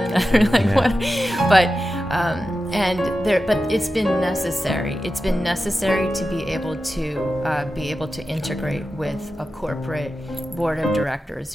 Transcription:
0.00 0.31 A#2 medium
0.00 0.85 A#3 medium
0.00 1.29 A#4 medium
0.00 1.43 C5 medium
0.00 1.39 C#5 medium
0.00 1.32 G5 loud
0.00 1.38 G#5 medium
0.00 1.32 A#5 loud
0.31 1.18 A#2 medium
0.85 1.39 A#3 medium
1.32 1.39 A#5 medium
1.38 3.50 F2 medium
1.38 2.96 C#5 medium
1.38 3.00 G#5 loud
1.93 2.79 C#4 medium
2.47 3.32 F3 medium
2.98 3.54 C#4 medium
2.98 3.49 F4 medium
2.98 3.52 C#5 medium
3.51 4.63 D#2 medium
3.51 4.04 G#4 medium
3.51 4.08 D#5 medium
4.05 4.62 C4 medium
4.05 4.62 D#4 medium
4.05 5.85 G4 medium
4.05 5.87 C#5 medium
4.68 5.87 C#2 medium
5.27 5.86 A#3 soft
5.27 5.87 D#4 soft
5.84 8.37 C2 medium
5.84 7.17 C#5 medium
5.90 7.14 G#4 medium
6.54 7.55 C4 medium
7.16 8.19 C3 soft
7.16 10.23 D#4 medium
7.16 10.27 C5 medium
7.80 8.80 C4 soft
8.43 10.82 C2 soft
9.04 10.03 G#3 soft
9.68 10.64 C3 soft
10.28 10.86 C4 soft
10.83 11.04 G#2 medium
10.83 11.04 D#4 medium
10.83 11.04 C5 medium

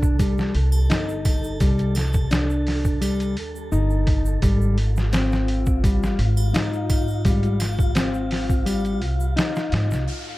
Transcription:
0.00 0.51 C2 medium
0.00 0.16 D4 medium
0.00 4.44 A4 medium
0.00 kick medium
0.00 shaker medium
0.19 0.53 G3 medium
0.19 kick loud
0.19 open hi-hat medium
0.19 shaker medium
0.38 snare soft
0.38 shaker soft
0.55 0.86 C2 medium
0.55 open hi-hat medium
0.72 triangle medium
0.72 shaker medium
0.90 1.58 G1 medium
0.90 1.57 D#4 medium
0.90 snare loud
0.90 open hi-hat medium
0.90 shaker medium
1.09 shaker soft
1.25 kick medium
1.25 open hi-hat medium
1.25 triangle medium
1.44 shaker medium
1.60 3.37 C2 medium
1.60 1.94 G3 medium
1.60 kick loud
1.60 open hi-hat medium
1.60 shaker medium
1.79 closed hi-hat soft
1.79 shaker soft
1.95 snare soft
1.95 open hi-hat medium
1.95 triangle medium
2.13 kick loud
2.13 shaker medium
2.31 2.98 D4 medium
2.31 snare loud
2.31 open hi-hat medium
2.31 shaker medium
2.50 shaker soft
2.67 snare soft
2.67 open hi-hat medium
2.85 kick medium
2.85 shaker medium
3.01 3.35 G3 medium
3.01 open hi-hat medium
3.01 triangle medium
3.01 shaker medium
3.20 closed hi-hat soft
3.20 shaker soft
3.37 3.68 D#2 medium
3.37 open hi-hat medium
3.56 shaker medium
3.72 4.40 G1 medium
3.72 4.39 D#4 medium
3.72 shaker medium
3.90 shaker soft
4.07 kick medium
4.07 open hi-hat medium
4.26 shaker medium
4.42 6.16 G#1 medium
4.42 4.76 G3 medium
4.42 10.09 F4 medium
4.42 kick loud
4.42 open hi-hat medium
4.42 shaker medium
4.61 shaker soft
4.78 open hi-hat medium
4.96 snare soft
4.96 shaker medium
5.13 5.80 C4 medium
5.13 snare loud
5.13 open hi-hat medium
5.13 shaker medium
5.32 snare soft
5.32 shaker soft
5.48 open hi-hat medium
5.66 kick medium
5.66 shaker medium
5.83 6.17 G3 medium
5.83 kick loud
5.83 open hi-hat medium
5.83 shaker medium
6.03 snare soft
6.03 shaker soft
6.19 6.50 G#1 medium
6.19 open hi-hat medium
6.37 triangle medium
6.37 shaker medium
6.54 7.22 G#2 medium
6.54 7.22 D#4 medium
6.54 snare loud
6.54 open hi-hat medium
6.54 shaker medium
6.73 shaker soft
6.90 kick medium
6.90 open hi-hat medium
6.90 triangle medium
7.08 shaker medium
7.25 9.02 G#1 medium
7.25 7.59 G3 medium
7.25 kick loud
7.25 open hi-hat medium
7.25 shaker medium
7.43 closed hi-hat soft
7.43 shaker soft
7.60 snare soft
7.60 open hi-hat medium
7.60 triangle medium
7.79 kick loud
7.79 shaker medium
7.95 8.63 C4 medium
7.95 snare loud
7.95 open hi-hat medium
7.95 shaker medium
8.14 shaker soft
8.31 snare soft
8.31 open hi-hat medium
8.49 kick medium
8.49 shaker medium
8.66 9.00 G3 medium
8.66 open hi-hat medium
8.66 triangle medium
8.66 shaker medium
8.85 closed hi-hat soft
8.85 shaker soft
9.02 9.33 C2 medium
9.02 open hi-hat medium
9.20 shaker medium
9.37 10.04 D#4 loud
9.37 snare loud
9.37 open hi-hat medium
9.37 shaker medium
9.55 snare soft
9.55 shaker soft
9.72 9.89 G#2 medium
9.72 snare loud
9.72 open hi-hat medium
9.90 10.05 C2 medium
9.90 snare soft
9.90 shaker medium
10.07 10.37 A3 medium
10.07 10.37 A4 medium
10.07 downlifter medium

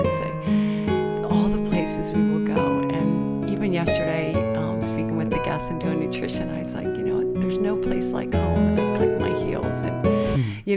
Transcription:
0.04 2.51 D#3 medium
0.04 0.84 C5 medium
0.47 1.29 G#3 medium
0.87 2.13 F#4 medium
0.87 1.68 G#4 medium
1.30 2.13 G#3 medium
1.72 2.55 D#4 soft
1.72 2.52 G#4 medium
2.14 2.56 G#3 medium
2.56 4.29 C#3 medium
2.56 3.83 B4 medium
2.99 4.33 G#3 soft
3.42 4.33 E4 medium
3.87 4.33 G#4 medium
3.87 4.31 D#5 loud
4.34 5.28 A2 medium
4.34 5.27 C#5 medium
4.81 5.27 A3 soft
4.81 5.27 E4 soft
5.31 8.28 B2 medium
5.31 7.31 B4 medium
5.82 7.34 F#3 soft
6.34 7.85 D#4 soft
6.85 8.32 F#4 medium
7.35 8.32 F#3 soft
7.86 8.32 B3 soft
8.33 8.76 E2 medium
8.33 8.74 E4 medium
8.33 8.75 G#4 medium
8.56 9.84 G#3 medium
8.77 9.61 B2 medium
8.77 8.97 G#4 medium
8.77 8.98 B4 medium
8.99 9.19 E4 soft
8.99 9.20 F#4 medium
8.99 9.19 A4 medium
9.20 10.36 D#4 soft
9.20 10.01 G#4 medium
9.20 9.40 B4 medium
9.41 9.82 E4 medium
9.63 10.24 B2 medium
9.83 10.04 E4 medium
10.04 10.36 G#3 medium
10.04 10.36 A4 medium
10.04 10.36 C#5 medium
10.25 10.36 B2 medium

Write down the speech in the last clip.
and say all the places we will go. And even yesterday, um, speaking with the guests and doing nutrition, I was like, you know, there's no place like home. And I click my heels, and you